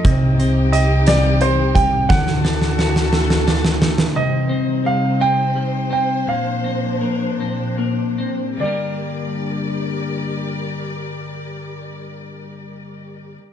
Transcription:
<<
  \new Staff \with { instrumentName = "Grand piano" } { \time 6/8 \key g \minor \tempo 4. = 55 ees''4 ees''8 d''8 c''8 g''8 | fis''2 r4 | ees''4 f''8 g''4 g''8 | f''2~ f''8 r8 |
d''2.~ | d''2. | }
  \new Staff \with { instrumentName = "String section" } { \time 6/8 \key g \minor << { g'2. | a'2. | c''2.~ | c''2. |
<g g' bes' d''>2.~ | <g g' bes' d''>2. | } \\ { <c, c ees'>2. | <d, d fis'>2. | <c g ees'>2. | <bes, f d'>2. |
r2. | r2. | } >> }
  \new Staff \with { instrumentName = "Clean electric guitar" } { \time 6/8 \key g \minor c8 c'8 g'8 g8 c'8 g8 | d8 d'8 fis'8 a8 d'8 a8 | c8 c'8 g8 c'8 g8 c'8 | bes,8 c'8 bes8 c'8 bes8 c'8 |
<g, d g bes d'>2.~ | <g, d g bes d'>2. | }
  \new DrumStaff \with { instrumentName = "Drums" } \drummode { \time 6/8 <hh bd>8 hh8 hh8 <hh sn>8 hh8 <hh bd>8 | <bd sn>16 sn16 sn16 sn16 sn16 sn16 sn16 sn16 sn16 sn16 sn16 sn16 | r4. r4. | r4. r4. |
r4. r4. | r4. r4. | }
>>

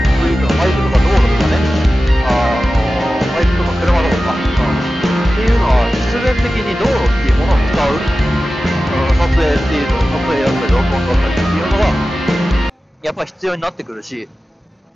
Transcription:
<<
  \new Staff \with { instrumentName = "Lead electric guitar" } { \time 4/4 \key c \minor \tempo 4 = 132 g''16 fis''16 f''16 c''16 g'2 r4 | r8 bes''16 g''16 f''16 ees''16 c''16 bes'16 g'16 f'16 ees'8 f'4 | r8 <c'' ees''>8 <c'' ees''>8 <c'' ees''>8 <ees' c''>8 <ees' c''>8 <ees' c''>8 <f' bes'>8 | <d' bes'>8 <d' bes'>8 f'2 r4 |
r8 <g' ees''>8 <g' ees''>8 <g' ees''>8 <ees' c''>8 <ees' c''>8 <ees' c''>8 <ees' c''>8 | r8 bes''16 g''16 f''16 ees''16 c''16 bes'16 g'16 f'16 ees'8 f'4 | r8 <c'' ees''>8 <c'' ees''>8 <c'' ees''>8 <ees' c''>8 <ees' c''>8 <ees' c''>8 <f' bes'>8 | }
  \new Staff \with { instrumentName = "Overdriven electric guitar" } { \clef bass \time 4/4 \key c \minor <c g c'>8 <c g>8 <ees bes ees'>8 <c g>8 <c g c'>8 <bes f' bes'>8 <ees bes ees'>4 | <c g c'>4 <c g c'>8 <c g c'>8 <c g c'>4 <c g c'>8 <f, c f>8 | <f, c f>4 <f, c f>8 <f, c f>8 <f, c f>4 <f, c f>8 <f, c f>8 | <bes, f bes>4 <bes, f bes>8 <bes, f bes>8 <bes, f bes>4 <bes, f bes>8 <bes, f bes>8 |
<f, c f>4 <f, c f>8 <f, c f>8 <f, c f>4 <f, c f>8 <f, c f>8 | <c g c'>4 <c g c'>8 <c g c'>8 <c g c'>4 <c g c'>8 <f, c f>8 | <f, c f>4 <f, c f>8 <f, c f>8 <f, c f>4 <f, c f>8 <f, c f>8 | }
  \new Staff \with { instrumentName = "Fingered electric bass" } { \clef bass \time 4/4 \key c \minor c,8 c,8 ees,8 c,8 c,8 bes,8 ees,4 | c,4 c,8 r8 bes,,8 r8 c16 r16 f,8~ | f,4 f,8 r8 d,8 r8 f8 r8 | bes,,4 bes,,8 r8 g,,8 r8 c,8 r8 |
f,,4 f,,8 r8 d,8 r8 f,8 r8 | c,4 c,8 r8 bes,,8 r8 c16 r16 f,8~ | f,4 f,8 r8 d,8 r8 f8 r8 | }
  \new DrumStaff \with { instrumentName = "Drums" } \drummode { \time 4/4 <hho bd>4 <hho sn>4 <hho bd>8 <bd sn>8 <hho sn>8 sn16 sn16 | <hho bd>8 bd8 <hho sn>8. bd16 <hho bd>8 sn8 <hho sn>8 bd8 | hho8 bd8 <hho sn>8. bd16 <hho bd>8 sn8 <hho sn>8 <bd sn>8 | <hho bd>8 bd8 <hho sn>8. bd16 <hho bd>4 <hho sn>8 bd8 |
<hho bd>8 bd8 <hho sn>8. bd16 <hho bd>4 sn16 tommh16 toml16 tomfh16 | <hho bd>8 bd8 <hho sn>8. bd16 <hho bd>4 <hho sn>8 <bd sn>8 | hho8 bd8 <hho sn>8. bd16 <hho bd>4 <hho sn>8 bd8 | }
>>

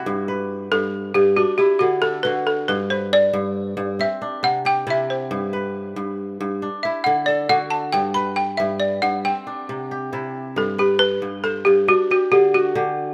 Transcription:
<<
  \new Staff \with { instrumentName = "Balafon" } { \time 12/8 \key g \major \tempo 4. = 91 r4. a'4 g'8 fis'8 g'8 fis'8 a'8 b'8 a'8 | b'8 c''8 d''4 r4 e''4 fis''8 g''8 e''8 c''8 | r2. r8 e''8 fis''8 d''8 fis''8 a''8 | g''8 b''8 g''8 e''8 d''8 fis''8 g''4 r2 |
a'8 g'8 b'4 a'8 g'8 fis'8 fis'8 g'8 fis'4 r8 | }
  \new Staff \with { instrumentName = "Kora" } { \time 12/8 \key g \major fis'16 r16 b'4. r4 d'8 e'4 a'8 fis'4~ | fis'8 b'4. r4 c'8 d'4 g'8 e'4~ | e'8 b'4. r4 d'8 e'4 a'8 fis'4~ | fis'8 b'4. r4 c'8 d'4 g'8 e'4~ |
e'8 b'4. c''4 d'8 g'4 fis'8 g'4 | }
  \new Staff \with { instrumentName = "Kora" } { \clef bass \time 12/8 \key g \major g,4 r8 g,4 g,8 r4 d4 d4 | g,4 r8 g,4 g,8 r4 c4 c4 | g,4 r8 g,4 g,8 r4 d4 d4 | g,4 r8 g,4 g,8 r4 c4 c4 |
g,4 r8 g,4 g,8 r4 d4 d4 | }
>>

